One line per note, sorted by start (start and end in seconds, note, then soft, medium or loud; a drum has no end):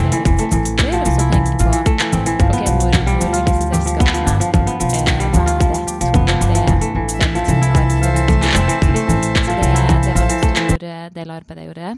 0.00 0.11 E3 medium
0.00 0.92 F3 medium
0.00 0.39 A3 loud
0.00 1.79 C4 medium
0.12 0.25 E3 loud
0.12 open hi-hat medium
0.12 cabasa soft
0.25 0.35 F1 medium
0.25 0.51 E3 medium
0.25 kick loud
0.25 cabasa soft
0.39 1.86 A3 loud
0.39 open hi-hat soft
0.52 1.00 A1 medium
0.52 1.04 E3 medium
0.52 low conga medium
0.52 cabasa medium
0.65 open hi-hat medium
0.65 cabasa soft
0.79 kick loud
0.79 clap medium
0.79 cabasa soft
0.92 2.39 F3 loud
0.92 open hi-hat soft
1.05 1.60 C2 medium
1.05 1.32 E3 medium
1.05 cabasa medium
1.19 1.66 E4 loud
1.19 open hi-hat medium
1.19 cabasa soft
1.32 1.71 E3 medium
1.32 kick loud
1.32 low conga medium
1.32 cabasa soft
1.46 open hi-hat soft
1.46 cabasa soft
1.59 1.69 A1 loud
1.59 1.78 F4 medium
1.59 cabasa medium
1.72 1.99 E3 medium
1.72 open hi-hat medium
1.72 cabasa soft
1.86 3.86 A3 loud
1.86 kick loud
1.86 cabasa soft
2.00 2.25 E3 medium
2.00 clap medium
2.00 open hi-hat soft
2.13 2.32 A1 medium
2.13 2.59 C4 medium
2.13 low conga medium
2.13 cabasa medium
2.26 2.45 E3 loud
2.26 open hi-hat medium
2.26 cabasa soft
2.40 2.49 G1 loud
2.40 2.64 F3 medium
2.40 kick loud
2.40 cabasa soft
2.53 4.00 B3 loud
2.53 open hi-hat soft
2.66 3.14 B1 medium
2.66 3.19 F3 medium
2.66 cabasa medium
2.80 open hi-hat soft
2.80 cabasa soft
2.93 kick loud
2.93 clap medium
2.93 low conga medium
2.93 cabasa medium
3.06 5.18 G3 loud
3.06 open hi-hat soft
3.20 4.21 D2 medium
3.20 3.44 F3 medium
3.20 cabasa medium
3.33 4.84 F4 loud
3.33 open hi-hat medium
3.33 cabasa soft
3.45 3.85 F3 medium
3.45 kick loud
3.45 cabasa soft
3.61 open hi-hat soft
3.61 cabasa soft
3.72 5.13 G4 medium
3.72 low conga medium
3.72 cabasa medium
3.86 4.12 F3 medium
3.86 open hi-hat medium
3.86 cabasa soft
4.00 4.66 B3 loud
4.00 kick loud
4.00 cabasa medium
4.07 clap medium
4.13 4.39 F3 medium
4.13 open hi-hat soft
4.27 4.36 G1 medium
4.27 5.95 D4 medium
4.27 cabasa medium
4.40 4.52 F3 loud
4.40 open hi-hat medium
4.40 cabasa soft
4.53 4.63 G1 medium
4.53 4.79 F3 medium
4.53 kick loud
4.53 low conga medium
4.53 cabasa soft
4.67 6.14 B3 loud
4.67 open hi-hat soft
4.80 5.28 B1 medium
4.80 5.31 F3 medium
4.80 cabasa medium
4.89 cabasa medium
4.94 open hi-hat soft
4.94 cabasa soft
4.99 cabasa medium
5.07 kick loud
5.07 clap medium
5.07 cabasa soft
5.20 6.73 G3 loud
5.20 open hi-hat soft
5.20 cabasa soft
5.33 6.00 D2 medium
5.33 5.59 F3 medium
5.33 low conga medium
5.33 cabasa medium
5.46 6.74 F4 loud
5.46 open hi-hat soft
5.46 cabasa soft
5.60 6.00 F3 medium
5.60 kick loud
5.60 cabasa soft
5.74 open hi-hat soft
5.74 cabasa soft
5.87 7.28 G4 medium
5.87 cabasa medium
6.01 6.11 B1 medium
6.01 6.27 F3 medium
6.01 open hi-hat soft
6.01 cabasa soft
6.14 6.33 F1 medium
6.14 8.00 B3 loud
6.14 kick loud
6.14 low conga medium
6.14 cabasa soft
6.28 6.54 F3 medium
6.28 clap medium
6.28 open hi-hat soft
6.41 6.60 G1 medium
6.41 8.09 D4 medium
6.41 cabasa medium
6.55 6.73 F3 loud
6.55 open hi-hat medium
6.55 cabasa soft
6.67 6.77 F1 medium
6.67 6.94 E3 medium
6.67 kick loud
6.67 low conga medium
6.67 cabasa soft
6.81 8.27 A3 loud
6.81 open hi-hat soft
6.95 7.42 A1 medium
6.95 7.47 E3 medium
7.09 open hi-hat soft
7.09 cabasa medium
7.14 10.76 E5 medium
7.21 kick loud
7.21 clap medium
7.21 cabasa soft
7.35 9.46 F3 loud
7.35 open hi-hat soft
7.48 8.49 C2 loud
7.48 7.73 E3 medium
7.48 10.76 A4 medium
7.48 low conga medium
7.48 cabasa medium
7.61 8.07 E4 loud
7.61 open hi-hat medium
7.61 cabasa soft
7.75 8.13 E3 medium
7.75 kick loud
7.75 cabasa soft
7.90 open hi-hat soft
7.90 cabasa soft
8.01 8.20 F4 medium
8.01 10.76 C5 medium
8.01 cabasa medium
8.14 8.40 E3 medium
8.14 open hi-hat medium
8.14 cabasa soft
8.28 8.94 A3 loud
8.28 kick loud
8.28 low conga medium
8.28 cabasa soft
8.41 8.67 E3 medium
8.41 clap soft
8.41 open hi-hat soft
8.45 clap soft
8.47 clap soft
8.50 clap medium
8.52 clap medium
8.54 8.65 F1 loud
8.54 10.35 C4 medium
8.54 clap medium
8.54 cabasa medium
8.68 8.80 E3 loud
8.68 open hi-hat soft
8.68 cabasa soft
8.81 8.92 F1 medium
8.81 9.06 E3 medium
8.81 kick loud
8.81 cabasa soft
8.94 10.42 A3 loud
8.94 open hi-hat soft
9.07 9.56 A1 medium
9.07 9.60 E3 medium
9.07 low conga medium
9.07 cabasa medium
9.23 open hi-hat medium
9.23 cabasa soft
9.35 kick medium
9.35 clap medium
9.35 cabasa soft
9.47 10.76 F3 loud
9.47 open hi-hat soft
9.61 10.15 C2 medium
9.61 9.87 E3 medium
9.61 cabasa medium
9.74 10.21 E4 loud
9.74 open hi-hat medium
9.74 cabasa soft
9.89 10.28 E3 medium
9.89 kick loud
9.89 low conga medium
9.89 cabasa soft
10.03 open hi-hat soft
10.03 cabasa soft
10.15 10.25 A1 medium
10.15 10.35 F4 medium
10.15 cabasa medium
10.29 10.55 E3 medium
10.29 open hi-hat medium
10.29 cabasa soft
10.42 10.76 A3 loud
10.42 kick loud
10.42 cabasa soft
10.56 10.76 E3 medium
10.56 clap medium
10.56 open hi-hat soft
10.69 10.76 A1 medium
10.69 10.76 C4 medium
10.69 low conga medium
10.69 cabasa medium